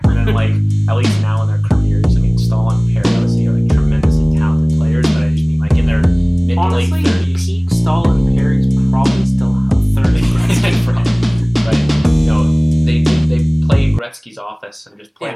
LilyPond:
<<
  \new Staff \with { instrumentName = "Fingered electric bass" } { \clef bass \time 6/8 \key aes \lydian \tempo 4. = 60 aes,,2~ aes,,8 aes,,8 | bes,,4. bes,,4 d,8 | ees,2~ ees,8 ees,8 | f,2~ f,8 bes,,8 |
c,2~ c,8 aes,,8 | bes,,2~ bes,,8 d,8 | ees,2~ ees,8 aes,,8 | }
  \new DrumStaff \with { instrumentName = "Drums" } \drummode { \time 6/8 <bd cymr>8 cymr8 cymr8 <cymr sn>8 cymr8 <bd cymr>8 | <bd cymr>8 cymr8 cymr8 <cymr sn>8 cymr8 <bd cymr>8 | <bd cymr>8 cymr8 cymr8 <cymr sn>8 cymr8 <bd cymr>8 | <bd cymr>8 cymr8 cymr8 <cymr sn>8 cymr8 cymr8 |
<bd cymr>8 cymr8 cymr8 <cymr sn>8 cymr8 <bd cymr>8 | <bd cymr sn>16 sn16 cymr16 sn16 <cymr sn>8 <cymr sn>16 sn16 cymr16 sn16 <cymr sn>16 sn16 | <cymc bd cymr>8 cymr8 cymr8 <cymr sn>8 cymr8 <bd cymr>8 | }
>>